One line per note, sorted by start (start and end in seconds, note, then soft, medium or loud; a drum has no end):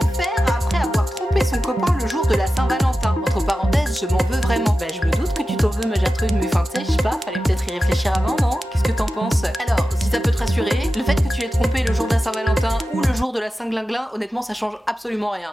0.00 0.19 C2 loud
0.00 13.23 G4 medium
0.00 13.23 C5 medium
0.00 13.23 F5 medium
0.00 13.23 A#5 medium
0.00 kick loud
0.00 shaker medium
0.14 shaker soft
0.24 closed hi-hat medium
0.37 0.45 C2 loud
0.37 high woodblock medium
0.37 shaker soft
0.48 kick loud
0.48 cross-stick loud
0.48 shaker medium
0.60 0.68 C2 loud
0.60 shaker soft
0.71 0.80 C2 medium
0.71 closed hi-hat medium
0.71 low conga medium
0.84 low bongo medium
0.84 shaker soft
0.94 kick loud
0.94 high woodblock medium
0.94 shaker medium
1.07 shaker soft
1.17 closed hi-hat medium
1.30 1.38 C2 medium
1.41 kick loud
1.41 cross-stick medium
1.41 shaker medium
1.53 1.61 G1 medium
1.53 high woodblock medium
1.53 shaker soft
1.64 closed hi-hat medium
1.64 low bongo medium
1.77 low conga medium
1.87 2.05 C2 loud
1.87 kick loud
1.87 shaker medium
2.00 shaker soft
2.10 closed hi-hat medium
2.10 high woodblock medium
2.23 2.31 C2 loud
2.23 shaker soft
2.34 kick loud
2.34 cross-stick medium
2.34 shaker medium
2.47 2.54 C2 medium
2.47 shaker soft
2.57 2.67 C2 medium
2.57 closed hi-hat loud
2.57 low conga medium
2.70 low bongo medium
2.70 high woodblock medium
2.70 shaker soft
2.80 kick loud
2.80 shaker medium
2.93 3.01 G1 medium
2.93 shaker soft
3.03 3.13 D#2 loud
3.03 closed hi-hat medium
3.03 low conga medium
3.16 low bongo medium
3.27 kick loud
3.27 cross-stick medium
3.27 high woodblock medium
3.27 shaker medium
3.39 3.47 G1 medium
3.39 low bongo medium
3.39 shaker soft
3.50 closed hi-hat loud
3.63 3.71 A#1 medium
3.63 low conga medium
3.73 3.91 C2 loud
3.73 kick loud
3.73 shaker medium
3.86 high woodblock medium
3.86 shaker soft
3.96 closed hi-hat loud
4.09 4.17 C2 loud
4.09 shaker soft
4.20 kick loud
4.20 cross-stick medium
4.20 shaker medium
4.33 4.40 C2 loud
4.33 shaker soft
4.43 4.53 C2 medium
4.43 closed hi-hat loud
4.43 low conga medium
4.43 high woodblock medium
4.56 low bongo medium
4.56 shaker soft
4.66 kick loud
4.66 shaker medium
4.79 shaker soft
4.89 closed hi-hat medium
5.02 5.10 C2 medium
5.02 high woodblock medium
5.13 kick loud
5.13 cross-stick medium
5.13 shaker medium
5.26 5.33 G1 medium
5.26 shaker soft
5.36 closed hi-hat loud
5.36 low bongo medium
5.49 low conga medium
5.59 5.77 C2 loud
5.59 kick loud
5.59 high woodblock medium
5.59 shaker medium
5.72 shaker soft
5.83 closed hi-hat medium
5.95 6.03 C2 loud
5.95 closed hi-hat soft
5.95 shaker soft
6.06 kick loud
6.06 cross-stick medium
6.06 shaker medium
6.19 6.26 C2 loud
6.19 closed hi-hat soft
6.19 high woodblock medium
6.19 shaker soft
6.29 6.39 C2 medium
6.29 closed hi-hat loud
6.29 low conga medium
6.42 low bongo medium
6.42 shaker soft
6.52 kick loud
6.52 shaker medium
6.65 shaker soft
6.76 closed hi-hat medium
6.76 low conga medium
6.76 high woodblock medium
6.88 6.96 C2 medium
6.88 low bongo medium
6.99 kick loud
6.99 cross-stick medium
6.99 shaker medium
7.12 low bongo medium
7.12 shaker soft
7.22 closed hi-hat loud
7.35 low conga medium
7.35 high woodblock medium
7.45 7.63 C2 loud
7.45 kick loud
7.45 shaker medium
7.58 shaker soft
7.69 closed hi-hat medium
7.81 7.89 C2 loud
7.81 high woodblock medium
7.81 shaker soft
7.92 kick loud
7.92 cross-stick medium
7.92 shaker medium
8.05 8.12 C2 medium
8.05 shaker soft
8.15 8.25 C2 medium
8.15 closed hi-hat medium
8.15 low conga medium
8.28 low bongo medium
8.28 shaker soft
8.38 kick loud
8.38 high woodblock medium
8.38 shaker medium
8.51 shaker soft
8.62 closed hi-hat medium
8.74 8.82 C2 medium
8.85 kick loud
8.85 cross-stick medium
8.85 shaker medium
8.98 9.05 G1 medium
8.98 high woodblock medium
8.98 shaker soft
9.08 closed hi-hat medium
9.08 low bongo medium
9.21 low conga medium
9.31 9.49 C2 loud
9.31 kick loud
9.31 shaker medium
9.44 shaker soft
9.55 closed hi-hat medium
9.55 high woodblock medium
9.68 9.75 C2 loud
9.68 shaker soft
9.78 kick loud
9.78 cross-stick medium
9.78 shaker medium
9.91 9.98 C2 medium
9.91 shaker soft
10.01 10.11 C2 medium
10.01 closed hi-hat medium
10.01 low conga medium
10.14 low bongo medium
10.14 high woodblock medium
10.14 shaker soft
10.24 kick loud
10.24 shaker medium
10.37 10.45 G1 medium
10.37 shaker soft
10.48 10.57 D#2 loud
10.48 closed hi-hat medium
10.48 low conga medium
10.61 low bongo medium
10.71 kick loud
10.71 cross-stick medium
10.71 high woodblock medium
10.71 shaker medium
10.84 10.91 G1 medium
10.84 low bongo medium
10.84 shaker soft
10.94 closed hi-hat medium
11.07 11.15 A#1 loud
11.07 low conga medium
11.17 11.35 C2 loud
11.17 kick loud
11.17 shaker medium
11.30 high woodblock medium
11.30 shaker soft
11.41 closed hi-hat medium
11.53 11.61 C2 loud
11.53 shaker soft
11.64 kick loud
11.64 cross-stick medium
11.64 shaker medium
11.77 11.84 C2 loud
11.77 shaker soft
11.87 11.97 C2 medium
11.87 closed hi-hat medium
11.87 low conga medium
11.87 high woodblock medium
12.00 low bongo medium
12.00 shaker soft
12.10 kick loud
12.10 shaker medium
12.23 shaker soft
12.34 closed hi-hat medium
12.47 12.54 C2 medium
12.47 high woodblock medium
12.57 kick loud
12.57 cross-stick medium
12.57 shaker medium
12.70 12.77 G1 medium
12.70 shaker soft
12.80 closed hi-hat medium
12.80 low bongo soft
12.93 low conga medium
13.03 13.21 C2 loud
13.03 kick loud
13.03 high woodblock medium
13.03 shaker medium
13.16 shaker soft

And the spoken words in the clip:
faire après avoir trompé son copain le jour de la Saint-Valentin? Entre parenthèses, je m'en veux vraiment. Bah, je me doute que tu t'en veux, ma Gertrude, mais enfin, tu sais, je sais pas, fallait peut-être y réfléchir avant, non? Qu'est-ce que t'en penses? Alors, si ça peut te rassurer, le fait que tu l'aies trompé le jour de la Saint-Valentin ou le jour de la Saint-Glinglin, honnêtement, ça change absolument rien.